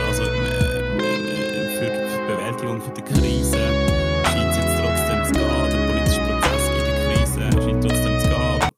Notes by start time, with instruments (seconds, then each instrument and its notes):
Already playing: fingered electric bass B1, tine electric piano B2 B3 D#4 A4 C#5, analog synth pad A3 B3 D#4, lead electric guitar B4
0.25 closed hi-hat
0.61 kick, closed hi-hat
0.92 tine electric piano G#3 D#4
0.97 analog synth pad G#3 C4 F#4, tine electric piano F#4, lead electric guitar C5
1.01 tine electric piano A4 C5
3.10 tine electric piano C#3 G#3
3.15 fingered electric bass C#2, analog synth pad G#3 B3 C#4 F#4 G#4, tine electric piano C#4 E4, kick, closed hi-hat, crash
3.19 tine electric piano F#4 B4
3.53 lead electric guitar C#5, closed hi-hat
3.88 fingered electric bass D#2, kick, closed hi-hat
4.25 fingered electric bass E2, lead electric guitar E5, clap, closed hi-hat
4.62 closed hi-hat
4.97 fingered electric bass D2, closed hi-hat
5.29 tine electric piano G#3 C#4
5.33 fingered electric bass C#2, tine electric piano D#4 E4, lead electric guitar D#5, closed hi-hat
5.38 tine electric piano F#4 C#5
5.71 closed hi-hat
6.06 fingered electric bass B1, kick, closed hi-hat
6.44 fingered electric bass C#2, lead electric guitar C#5, clap, closed hi-hat
6.80 closed hi-hat
7.16 fingered electric bass C2, kick, closed hi-hat
7.46 tine electric piano B2 B3
7.51 fingered electric bass B1, analog synth pad A3, tine electric piano D#4 A4, kick, closed hi-hat
7.57 tine electric piano C#5
7.89 lead electric guitar D#5, closed hi-hat
8.24 fingered electric bass C#2, kick, closed hi-hat
8.62 fingered electric bass D#2, lead electric guitar F#5, clap, closed hi-hat